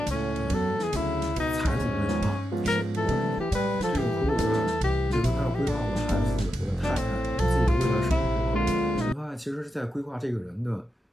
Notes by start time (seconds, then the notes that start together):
0.06 C#2 A2, kick, hi-hat pedal, ride
0.11 C#4
0.36 ride
0.50 E2 F#3, kick, ride
0.54 A4
0.79 E3 G#4, snare
0.91 D2 C#3 D3 F#3 A3 C#4 E4, kick, hi-hat pedal, ride
0.96 E4
1.22 snare, ride
1.35 C#2 B2, kick, ride
1.40 D#4
1.65 G#2 C#4, kick, ride
1.79 D#2, hi-hat pedal
2.08 F3 G#3 B3 C#4 D#4, snare
2.21 G2, kick, ride
2.52 F3 G#3 B3 C#4 F4
2.65 G#2 F3 A#4, kick, hi-hat pedal, ride
2.94 E3 A4, ride
3.08 C3 G3 A3 C4 D4 E4, kick, ride
3.37 E3 G4, muted upright bass stroke
3.51 A2 G3 B4, kick, hi-hat pedal, ride
3.79 F3, muted upright bass stroke, snare, ride
3.84 A4
3.94 G2 E3 G4, kick, ride
4.24 E3, muted upright bass stroke, kick
4.29 A4
4.38 E2 G3 A3 C4 D4 E4, kick, hi-hat pedal, ride
4.53 snare
4.67 snare
4.80 C2 E3 G4, kick, ride
5.10 D3 F4, snare
5.23 A#1 C3 E4, kick, hi-hat pedal, ride
5.53 E3 G4
5.66 A1 A#2 D4, kick, ride
5.95 snare
6.09 G1 G3 A#3 C4 D4 E4, kick, hi-hat pedal, ride
6.38 snare, ride
6.53 F1, kick, ride
6.81 B2 D4, snare
6.95 A1 A2 C4, kick, hi-hat pedal, ride
7.24 ride
7.39 B1 F3 A4, kick, ride
7.67 C3 F4, kick, ride
7.81 C2 G3 A3 B3 C4 E4, kick, hi-hat pedal, ride
8.10 C3 E4, kick, ride
8.23 A#1
8.53 D3 G#3 A#3 C4 D4 F4
8.67 F2, kick, hi-hat pedal, ride
8.81 D2
8.95 A#1 B2, snare
9.00 D#4
9.09 D#2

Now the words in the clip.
呃，财务规划，是有很大关联。对我和我的，比如说他要规划我的孩子、我的太太、我自己的未来生活，你发现其实是在规划这个人的